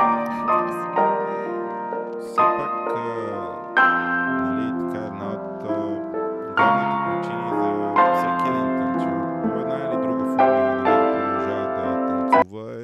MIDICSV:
0, 0, Header, 1, 2, 480
1, 0, Start_track
1, 0, Key_signature, -1, "major"
1, 0, Tempo, 961538
1, 962, Tempo, 933126
1, 1918, Time_signature, 9, 3, 24, 8
1, 4322, Tempo, 961538
1, 5762, Tempo, 1000000
1, 6280, End_track
2, 0, Start_track
2, 0, Title_t, "Grand piano"
2, 0, Program_c, 0, 0
2, 0, Control_c, 0, 64, 127
2, 0, Note_on_c, 0, 39, 48
2, 0, Note_on_c, 0, 74, 63
2, 0, Note_on_c, 0, 75, 60
2, 0, Note_on_c, 0, 79, 60
2, 0, Note_on_c, 0, 81, 57
2, 0, Note_on_c, 0, 82, 60
2, 0, Note_on_c, 0, 84, 59
2, 0, Note_on_c, 0, 86, 81
2, 0, Note_on_c, 0, 87, 84
2, 5, Note_on_c, 0, 46, 37
2, 230, Note_off_c, 0, 79, 0
2, 230, Note_off_c, 0, 82, 0
2, 231, Note_off_c, 0, 74, 0
2, 239, Note_off_c, 0, 87, 0
2, 239, Note_on_c, 0, 87, 67
2, 244, Note_off_c, 0, 81, 0
2, 244, Note_on_c, 0, 81, 57
2, 245, Note_off_c, 0, 84, 0
2, 245, Note_on_c, 0, 84, 58
2, 246, Note_off_c, 0, 75, 0
2, 246, Note_off_c, 0, 86, 0
2, 246, Note_on_c, 0, 75, 51
2, 251, Note_on_c, 0, 53, 36
2, 398, Note_off_c, 0, 46, 0
2, 472, Note_off_c, 0, 81, 0
2, 473, Note_off_c, 0, 75, 0
2, 473, Note_off_c, 0, 84, 0
2, 480, Note_on_c, 0, 82, 72
2, 487, Note_off_c, 0, 87, 0
2, 487, Note_on_c, 0, 70, 55
2, 487, Note_on_c, 0, 79, 48
2, 488, Note_on_c, 0, 75, 52
2, 491, Note_on_c, 0, 55, 38
2, 635, Note_off_c, 0, 53, 0
2, 728, Note_on_c, 0, 65, 38
2, 868, Note_off_c, 0, 55, 0
2, 940, Note_off_c, 0, 70, 0
2, 940, Note_off_c, 0, 75, 0
2, 940, Note_off_c, 0, 79, 0
2, 956, Note_off_c, 0, 82, 0
2, 961, Note_on_c, 0, 70, 37
2, 1106, Note_off_c, 0, 65, 0
2, 1193, Note_on_c, 0, 87, 88
2, 1199, Note_on_c, 0, 75, 57
2, 1201, Note_on_c, 0, 81, 67
2, 1202, Note_on_c, 0, 84, 62
2, 1204, Note_on_c, 0, 65, 46
2, 1345, Note_off_c, 0, 70, 0
2, 1444, Note_on_c, 0, 70, 43
2, 1584, Note_off_c, 0, 65, 0
2, 1681, Note_on_c, 0, 65, 38
2, 1824, Note_off_c, 0, 70, 0
2, 1895, Note_off_c, 0, 39, 0
2, 1896, Note_off_c, 0, 75, 0
2, 1897, Note_off_c, 0, 81, 0
2, 1897, Note_off_c, 0, 84, 0
2, 1909, Note_on_c, 0, 91, 96
2, 1912, Note_on_c, 0, 79, 64
2, 1913, Note_off_c, 0, 87, 0
2, 1914, Note_on_c, 0, 84, 71
2, 1914, Note_on_c, 0, 88, 71
2, 1919, Note_off_c, 0, 65, 0
2, 1919, Note_on_c, 0, 41, 50
2, 1926, Control_c, 0, 64, 0
2, 2006, Control_c, 0, 64, 127
2, 2163, Note_on_c, 0, 48, 40
2, 2406, Note_on_c, 0, 53, 40
2, 2552, Note_off_c, 0, 48, 0
2, 2654, Note_on_c, 0, 55, 47
2, 2800, Note_off_c, 0, 53, 0
2, 2895, Note_on_c, 0, 64, 48
2, 3040, Note_off_c, 0, 55, 0
2, 3128, Note_on_c, 0, 69, 43
2, 3272, Note_off_c, 0, 64, 0
2, 3342, Note_off_c, 0, 79, 0
2, 3342, Note_off_c, 0, 88, 0
2, 3343, Note_off_c, 0, 84, 0
2, 3345, Note_off_c, 0, 41, 0
2, 3352, Note_on_c, 0, 89, 90
2, 3360, Note_off_c, 0, 91, 0
2, 3360, Note_on_c, 0, 82, 70
2, 3361, Note_on_c, 0, 77, 75
2, 3361, Note_on_c, 0, 85, 78
2, 3363, Note_off_c, 0, 69, 0
2, 3364, Note_on_c, 0, 37, 57
2, 3372, Control_c, 0, 64, 0
2, 3453, Control_c, 0, 64, 127
2, 3598, Note_on_c, 0, 53, 46
2, 3834, Note_on_c, 0, 63, 44
2, 3837, Note_on_c, 0, 68, 49
2, 3982, Note_off_c, 0, 53, 0
2, 4057, Note_off_c, 0, 77, 0
2, 4057, Note_off_c, 0, 82, 0
2, 4057, Note_off_c, 0, 85, 0
2, 4058, Note_off_c, 0, 63, 0
2, 4059, Note_off_c, 0, 37, 0
2, 4059, Note_off_c, 0, 68, 0
2, 4065, Note_on_c, 0, 84, 99
2, 4073, Note_off_c, 0, 89, 0
2, 4074, Note_on_c, 0, 81, 67
2, 4075, Note_on_c, 0, 72, 77
2, 4075, Note_on_c, 0, 77, 74
2, 4077, Note_on_c, 0, 41, 53
2, 4089, Control_c, 0, 64, 0
2, 4158, Control_c, 0, 64, 127
2, 4322, Note_on_c, 0, 48, 48
2, 4564, Note_on_c, 0, 52, 46
2, 4708, Note_off_c, 0, 48, 0
2, 4809, Note_on_c, 0, 57, 47
2, 4953, Note_off_c, 0, 52, 0
2, 5049, Note_on_c, 0, 60, 50
2, 5194, Note_off_c, 0, 57, 0
2, 5265, Note_off_c, 0, 81, 0
2, 5266, Note_off_c, 0, 72, 0
2, 5266, Note_off_c, 0, 77, 0
2, 5281, Note_off_c, 0, 84, 0
2, 5284, Note_on_c, 0, 79, 88
2, 5289, Note_on_c, 0, 67, 66
2, 5290, Note_on_c, 0, 72, 67
2, 5290, Note_on_c, 0, 76, 58
2, 5430, Note_off_c, 0, 60, 0
2, 5509, Note_off_c, 0, 67, 0
2, 5509, Note_off_c, 0, 72, 0
2, 5510, Note_off_c, 0, 76, 0
2, 5517, Note_on_c, 0, 81, 88
2, 5521, Note_on_c, 0, 74, 68
2, 5523, Note_off_c, 0, 79, 0
2, 5524, Note_on_c, 0, 69, 71
2, 5524, Note_on_c, 0, 77, 72
2, 5525, Note_on_c, 0, 64, 58
2, 5767, Note_on_c, 0, 67, 46
2, 5902, Note_off_c, 0, 64, 0
2, 5997, Note_on_c, 0, 60, 52
2, 6145, Note_off_c, 0, 67, 0
2, 6220, Note_off_c, 0, 74, 0
2, 6221, Note_off_c, 0, 41, 0
2, 6222, Note_off_c, 0, 69, 0
2, 6222, Note_off_c, 0, 77, 0
2, 6233, Note_on_c, 0, 83, 105
2, 6237, Note_off_c, 0, 81, 0
2, 6237, Note_on_c, 0, 79, 68
2, 6239, Note_on_c, 0, 71, 70
2, 6239, Note_on_c, 0, 76, 73
2, 6241, Note_off_c, 0, 60, 0
2, 6243, Note_on_c, 0, 42, 63
2, 6248, Control_c, 0, 64, 0
2, 6280, Note_off_c, 0, 42, 0
2, 6280, Note_off_c, 0, 71, 0
2, 6280, Note_off_c, 0, 76, 0
2, 6280, Note_off_c, 0, 79, 0
2, 6280, Note_off_c, 0, 83, 0
2, 6280, End_track
0, 0, End_of_file